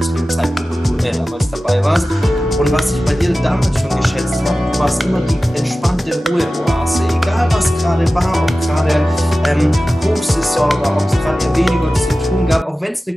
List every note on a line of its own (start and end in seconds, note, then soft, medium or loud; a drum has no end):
0.00 0.23 E2 medium
0.00 1.64 E4 medium
0.00 0.14 E4 loud
0.00 shaker soft
0.16 0.23 G4 medium
0.16 shaker soft
0.29 1.06 E2 medium
0.29 0.42 B4 medium
0.29 shaker medium
0.43 0.70 D4 loud
0.43 cajon slap medium
0.43 shaker soft
0.57 finger snap medium
0.57 shaker soft
0.71 1.25 F#4 medium
0.71 shaker soft
0.85 kick loud
0.85 shaker medium
0.99 cajon bass medium
0.99 shaker soft
1.12 1.23 E2 medium
1.12 shaker soft
1.27 1.39 E4 medium
1.27 cajon slap medium
1.27 shaker soft
1.40 1.53 D4 medium
1.40 kick loud
1.40 shaker medium
1.55 1.62 F#4 medium
1.55 shaker soft
1.68 1.97 G2 medium
1.68 1.82 B4 medium
1.68 shaker soft
1.83 shaker soft
1.95 2.06 D2 loud
1.95 2.09 E4 medium
1.95 finger snap medium
1.95 kick medium
1.95 cajon slap medium
1.95 shaker medium
2.10 2.20 G2 loud
2.10 2.22 E4 loud
2.10 cajon slap soft
2.10 shaker soft
2.21 2.44 B1 medium
2.21 3.86 D3 loud
2.21 3.86 A3 medium
2.21 3.87 B3 medium
2.21 3.87 C#4 medium
2.21 2.36 E4 medium
2.21 3.88 F#4 loud
2.21 2.75 A4 loud
2.21 kick loud
2.21 impact medium
2.21 shaker soft
2.38 2.50 E4 medium
2.51 3.64 B1 medium
2.51 2.65 B3 medium
2.51 shaker medium
2.66 cajon slap medium
2.66 shaker soft
2.79 2.93 F#4 medium
2.79 3.34 F#4 loud
2.79 finger snap medium
2.79 shaker soft
2.93 3.06 B3 medium
3.07 kick loud
3.07 shaker medium
3.20 cajon bass loud
3.20 cajon slap medium
3.20 shaker soft
3.35 4.35 E4 loud
3.35 shaker soft
3.62 3.83 F#1 loud
3.62 3.76 B3 medium
3.62 kick loud
3.62 shaker medium
3.76 4.03 E5 medium
3.76 cajon bass loud
3.76 shaker soft
3.90 4.68 B1 medium
3.90 4.42 D3 medium
3.90 4.42 A3 medium
3.90 4.42 B3 medium
3.90 4.43 C#4 medium
3.90 4.43 F#4 medium
3.90 shaker soft
4.04 4.17 B3 medium
4.04 finger snap medium
4.04 cajon bass medium
4.04 shaker soft
4.18 4.32 E4 loud
4.18 shaker medium
4.32 4.40 E5 medium
4.32 shaker soft
4.39 4.45 E4 medium
4.44 5.81 D3 medium
4.44 5.81 A3 medium
4.44 5.81 B3 medium
4.44 5.25 D4 medium
4.44 5.83 F#4 medium
4.44 5.82 C#5 medium
4.44 4.59 D5 medium
4.44 shaker soft
4.73 5.51 B1 medium
4.73 5.14 B4 medium
4.73 shaker medium
4.87 cajon slap medium
4.87 shaker soft
5.01 finger snap medium
5.01 shaker soft
5.16 5.27 B4 medium
5.28 5.42 E4 medium
5.28 kick loud
5.28 shaker medium
5.43 cajon bass loud
5.43 cajon slap medium
5.43 shaker soft
5.56 5.67 B1 medium
5.56 shaker soft
5.70 5.78 B3 medium
5.84 6.11 A4 medium
5.84 kick loud
5.84 shaker medium
5.99 cajon slap medium
5.99 shaker soft
6.11 6.20 B4 loud
6.11 shaker soft
6.26 6.38 B4 medium
6.26 finger snap medium
6.26 shaker soft
6.39 6.64 D3 medium
6.39 6.64 A3 medium
6.39 6.64 B3 medium
6.39 6.65 C#4 medium
6.39 6.53 E4 medium
6.39 6.65 F#4 medium
6.39 cajon slap medium
6.39 shaker medium
6.54 shaker soft
6.66 6.89 E2 medium
6.66 8.30 E3 loud
6.66 8.31 G3 medium
6.66 8.31 B3 medium
6.66 8.32 D4 medium
6.66 7.19 E4 loud
6.66 6.80 E4 medium
6.66 kick loud
6.66 shaker soft
6.70 8.32 F#4 loud
6.81 6.94 E4 medium
6.95 8.08 E2 medium
6.95 7.09 B3 medium
6.95 shaker medium
7.09 cajon slap medium
7.09 shaker soft
7.22 7.49 G4 loud
7.22 7.37 G4 medium
7.22 finger snap medium
7.22 shaker soft
7.37 7.50 B3 medium
7.51 8.30 F#4 loud
7.51 kick loud
7.51 shaker medium
7.65 cajon bass medium
7.65 cajon slap medium
7.65 shaker soft
7.79 shaker soft
8.07 8.27 B1 loud
8.07 8.20 B3 medium
8.07 kick loud
8.07 shaker medium
8.21 8.47 E5 medium
8.21 cajon bass medium
8.21 shaker soft
8.33 9.12 E2 medium
8.33 8.86 E3 medium
8.33 8.86 G3 medium
8.33 8.87 B3 medium
8.33 8.87 D4 medium
8.33 8.89 E4 loud
8.33 8.87 F#4 medium
8.33 shaker soft
8.48 8.61 B3 medium
8.48 finger snap medium
8.48 cajon bass loud
8.48 shaker soft
8.62 8.76 E4 loud
8.62 shaker medium
8.77 8.84 E5 medium
8.77 shaker soft
8.89 10.25 E3 medium
8.89 10.25 G3 medium
8.89 10.26 B3 medium
8.89 9.29 D4 medium
8.89 10.26 D4 medium
8.89 10.27 F#4 medium
8.89 9.04 D5 medium
8.89 shaker soft
9.18 9.96 E2 medium
9.18 9.59 B4 medium
9.18 shaker medium
9.31 9.74 F#4 loud
9.31 cajon slap medium
9.31 shaker soft
9.45 finger snap medium
9.45 shaker soft
9.60 9.72 B4 medium
9.60 shaker soft
9.73 9.87 E4 medium
9.73 10.02 E4 medium
9.73 kick loud
9.73 shaker medium
9.87 cajon bass loud
9.87 cajon slap medium
9.87 shaker soft
10.01 10.12 E2 medium
10.01 10.81 D4 medium
10.01 shaker soft
10.15 10.23 B3 medium
10.15 shaker soft
10.28 10.39 E3 medium
10.28 10.40 G3 medium
10.28 10.40 B3 medium
10.28 10.40 D4 medium
10.28 10.41 F#4 loud
10.28 10.55 A4 medium
10.28 kick loud
10.28 shaker medium
10.41 11.08 E3 medium
10.41 11.09 G3 medium
10.41 11.09 B3 medium
10.41 11.09 D4 medium
10.41 cajon slap medium
10.41 shaker soft
10.46 11.10 F#4 medium
10.57 10.78 B1 medium
10.57 10.65 B4 loud
10.57 shaker soft
10.71 10.83 B4 medium
10.71 finger snap medium
10.71 shaker soft
10.84 11.05 G2 medium
10.84 10.98 E4 medium
10.84 cajon slap medium
10.84 shaker medium
10.99 shaker soft
11.10 11.33 B1 loud
11.10 12.62 D3 medium
11.10 12.62 A3 medium
11.10 12.62 B3 medium
11.10 12.62 C#4 medium
11.10 11.25 E4 medium
11.10 11.67 F#4 medium
11.10 kick loud
11.10 shaker soft
11.14 12.62 F#4 loud
11.27 11.39 E4 medium
11.40 12.53 B1 medium
11.40 11.54 B3 medium
11.40 shaker medium
11.55 cajon slap medium
11.55 shaker soft
11.67 11.81 F#4 medium
11.67 11.95 B4 loud
11.67 finger snap medium
11.67 shaker soft
11.82 11.95 B3 medium
11.95 12.62 A4 loud
11.95 kick loud
11.95 shaker medium
12.10 cajon bass medium
12.10 cajon slap medium
12.10 shaker soft
12.24 shaker soft
12.51 12.62 F#1 loud
12.51 12.62 B3 medium
12.51 kick loud
12.51 shaker medium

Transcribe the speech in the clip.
zu dem Zeitpunkt, wo du äh, damals dabei warst. Und was ich bei dir damals schon geschätzt habe, du warst immer die entspannte Ruheoase. Egal was gerade war, ob gerade ähm, Hochsaison war, ob es gerade eher weniger zu tun gab, auch wenn es eine